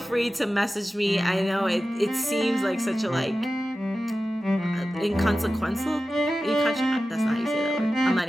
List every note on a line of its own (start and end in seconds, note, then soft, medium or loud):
0.00 0.34 E3 medium
1.05 1.37 F3 medium
1.40 1.56 G3 medium
1.58 1.73 A3 medium
1.74 2.07 A#3 medium
2.07 2.24 C4 medium
2.25 2.41 D4 medium
2.41 2.74 C4 medium
2.74 2.91 A#3 medium
2.93 3.10 A3 medium
3.10 3.26 C3 medium
3.27 3.44 A3 medium
3.44 3.78 C4 medium
3.77 3.94 G3 medium
3.94 4.11 A#3 medium
4.10 4.44 A3 medium
4.43 4.61 G3 medium
4.59 4.93 F3 medium
4.95 5.01 E3 medium
5.10 5.42 E2 medium
5.10 5.43 G3 medium
5.43 5.60 A3 medium
5.61 5.77 A#3 medium
5.77 6.10 C4 medium
6.10 6.26 D4 medium
6.29 6.45 E4 medium
6.43 6.77 D4 loud
6.77 6.94 C4 medium
6.96 7.12 A#3 medium
7.12 7.28 A3 medium
7.30 7.45 A#3 medium
7.45 7.77 D4 medium
7.77 7.93 A3 medium
7.94 8.09 C4 medium
8.10 8.19 A#3 medium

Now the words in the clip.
free to message me. I know it, it seems like such a like uh, Inconse- that's not how you say that word. I'm not